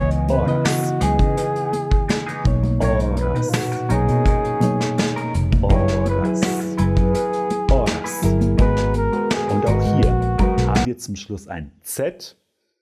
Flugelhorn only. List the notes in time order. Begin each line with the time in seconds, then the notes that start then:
0.30 B4
0.66 F#4
1.03 G#4
2.84 C#5
3.20 B4
3.49 F4
3.56 F#4
3.92 G#4
5.73 C#5
6.09 B4
6.44 F#4
6.81 G#4
8.60 B4
8.97 A#4
9.33 G#4
9.69 F#4